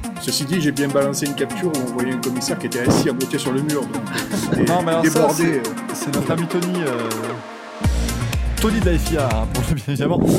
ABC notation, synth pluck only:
X:1
M:4/4
L:1/16
Q:1/4=123
K:Bbm
V:1 name="Synth pluck"
B, F C D F z B, C D z F B, D z D z | B, F C D F z B, C D z F B, D z D z | B, F C D F z B, C B, F C D F z B, C | B, F C D B, F C D B, F B, F z4 |
[B,B] z [Cc] [Dd] [Ff] z [B,B] [Cc] [Dd] z [Ff] [B,B] [Cc] z [Dd] [Ff] |]